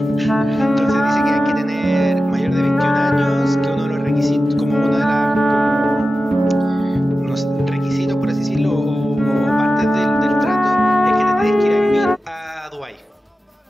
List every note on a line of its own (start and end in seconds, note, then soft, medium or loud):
0.00 0.18 D3 medium
0.09 0.24 A3 medium
0.25 0.56 A3 medium
0.25 0.41 A3 medium
0.41 0.57 A4 medium
0.58 0.86 A3 medium
0.58 0.91 C#4 medium
0.88 1.51 A3 medium
0.88 1.61 D4 medium
0.88 1.21 A4 medium
1.20 1.36 C#4 medium
1.36 1.52 A4 medium
1.52 1.84 A3 medium
1.84 2.41 F#3 medium
1.84 2.00 C#4 medium
2.00 2.32 A4 medium
2.32 2.64 A3 medium
2.47 3.04 C#3 medium
2.47 2.81 C#4 medium
2.64 2.80 A4 medium
2.79 3.11 D4 medium
2.79 3.12 C#5 medium
3.11 3.97 C#3 medium
3.11 3.22 D4 medium
3.11 3.44 A4 medium
3.22 3.83 C#4 medium
3.44 3.60 C#4 medium
3.60 3.76 A4 medium
3.76 4.08 A3 medium
4.07 4.64 D3 medium
4.07 4.24 D4 medium
4.24 4.56 A4 medium
4.57 4.69 A3 medium
4.70 5.03 A3 medium
4.70 5.05 C#4 medium
4.88 5.04 A4 medium
5.03 5.34 A3 medium
5.03 5.35 D4 medium
5.35 5.98 A3 medium
5.35 6.03 D4 medium
5.35 5.68 A4 medium
5.67 5.83 C#4 medium
5.84 5.99 A4 medium
5.99 6.31 A3 medium
6.31 6.88 F#3 medium
6.31 6.47 C#4 medium
6.47 6.79 A4 medium
6.79 7.11 A3 medium
6.95 7.52 C#3 medium
7.11 7.27 A4 medium
7.27 7.59 C#4 medium
7.59 8.44 C#3 medium
7.59 7.91 A4 medium
7.91 8.07 C#4 medium
8.07 8.23 A4 medium
8.23 8.55 A3 medium
8.55 9.12 D3 medium
8.55 8.71 D4 medium
8.71 9.03 A4 medium
9.03 9.16 A3 medium
9.17 9.51 A3 medium
9.17 9.50 C#4 medium
9.36 9.51 A4 medium
9.48 9.80 A3 medium
9.48 9.81 D4 medium
9.82 10.46 A3 medium
9.82 10.48 D4 medium
9.82 10.15 A4 medium
10.15 10.31 C#4 medium
10.31 10.47 A4 medium
10.46 10.77 A3 medium
10.46 11.43 F#4 medium
10.78 11.10 A3 medium
11.11 11.42 A4 medium
11.42 11.58 A3 medium
11.42 12.06 G#4 medium
11.58 11.90 F#4 medium
11.90 12.06 C#4 medium
12.05 12.17 F#4 medium
12.05 12.17 A4 medium